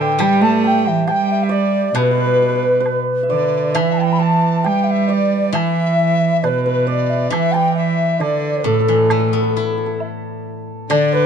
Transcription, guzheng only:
Already playing: A2
0.19 G3
1.95 B2
3.75 E3
5.53 E3
7.30 E3
8.64 A2
8.88 E3
9.11 A3
9.33 B3
9.57 E4
10.90 D3

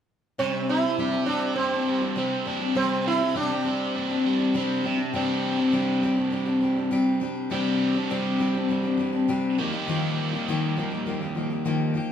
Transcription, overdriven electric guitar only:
0.40 C3
0.70 C4
1.00 G4
1.29 C4
1.59 D4
1.89 G3
2.18 C4
2.47 D4
2.78 C3
3.06 C4
3.37 G4
3.67 C4
3.96 D4
4.26 G3
4.56 C4
4.86 C3
5.15 C3 G3 C4 D4 G4
7.51 C3 G3 C4 D4 G4
9.59 D#3 G3 A#3 D#4 G4

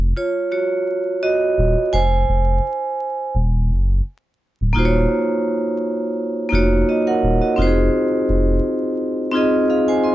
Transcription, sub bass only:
Already playing: F1
1.58 D#1
1.93 F1
2.29 F1
3.35 D#1
3.70 F#1
4.61 D1
4.76 D#1
6.52 F1
7.23 D#1
7.58 F1
8.29 F1

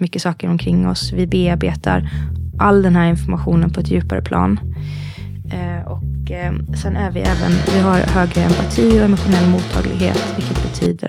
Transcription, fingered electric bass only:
0.60 B1
1.02 B1
1.28 B1
1.43 D2
1.85 D2
2.12 D2
2.27 E1
2.53 E1
2.68 B1
3.10 C#2
3.36 C#2
3.51 D2
3.77 D2
3.93 E1
4.34 E1
4.61 E1
4.76 G1
5.17 G1
5.45 G1
5.59 F#1
5.85 F#1
6.02 C#2
6.42 D2
6.68 D2
6.83 E2
7.10 A#1
7.25 B1
7.51 D2
7.67 F#2
7.93 D2
8.08 B1
8.34 E2
8.49 D2
8.90 B1
9.16 E2
9.31 F#2
9.58 A2
9.73 G2
9.99 F#2
10.14 G2
10.40 B2
10.55 B1
10.82 D2

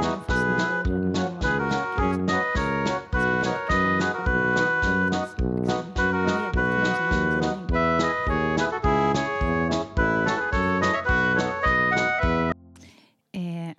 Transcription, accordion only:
0.02 B3 E4 G#4
0.58 B3 E4 G#4
1.15 A#3 C#4 F#4
1.72 A#3 C#4 F#4
2.30 A#3 C#4 F#4
2.86 A#3 C#4 F#4
3.44 B3 D#4 F#4
4.00 B3 D#4 F#4
4.55 B3 D#4 F#4
5.11 B3 D#4 F#4
5.67 B3 D#4 F#4
6.24 B3 D#4 F#4
6.82 B3 D#4 F#4
7.39 B3 D#4 F#4
7.99 B3 E4 G#4
8.57 B3 E4 G#4
9.14 C#4 E4 G#4
9.69 C#4 E4 G#4
10.26 C#4 E4 A4
10.81 C#4 E4 A4
11.37 B3 D#4 F#4
11.94 B3 D#4 F#4

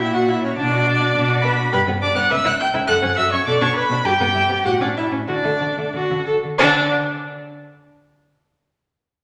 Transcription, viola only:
0.00 E4
0.15 F#4
0.30 E4
0.44 C#4
0.59 D4
1.44 B4
1.73 B4
2.03 D5
2.18 F#5
2.31 E5
2.46 F#5
2.60 G5
2.89 F#5
3.17 E5
3.32 C#5
3.47 D5
3.62 C#5
3.77 B4
4.06 G4
4.66 F#4
4.81 D4
4.98 E4
5.28 D4
6.58 D4

